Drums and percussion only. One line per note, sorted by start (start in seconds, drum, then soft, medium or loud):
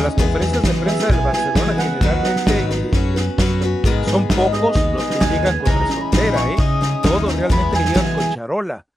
0.17 kick loud
0.17 snare soft
0.41 snare soft
0.52 snare soft
0.64 kick medium
0.64 snare medium
0.87 snare soft
0.99 snare soft
1.10 kick loud
1.10 snare soft
1.33 snare soft
1.55 kick medium
1.55 snare loud
1.79 snare soft
2.01 kick loud
2.01 snare soft
2.24 snare soft
2.36 snare soft
2.47 kick medium
2.47 snare loud
2.71 snare soft
2.93 kick loud
2.93 snare soft
3.16 snare soft
3.38 kick medium
3.38 snare medium
3.61 snare soft
3.84 kick medium
3.84 snare soft
4.07 snare soft
4.30 kick medium
4.30 snare loud
4.53 snare soft
4.75 kick loud
4.75 snare soft
4.99 snare soft
5.10 snare soft
5.21 kick medium
5.21 snare loud
5.45 snare soft
5.67 kick loud
5.67 snare soft
5.90 snare soft
6.13 kick medium
6.13 snare loud
6.36 snare soft
6.58 kick loud
6.58 snare soft
6.82 snare soft
7.04 kick medium
7.04 snare loud
7.28 snare soft
7.50 kick loud
7.50 snare soft
7.74 snare soft
7.85 snare soft
7.96 kick medium
7.96 snare loud
8.19 snare soft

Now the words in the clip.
las conferencias de prensa del Barcelona generalmente eh, eh, son pocos los que llegan con resortera, ¿eh? Todos realmente que llegan con charola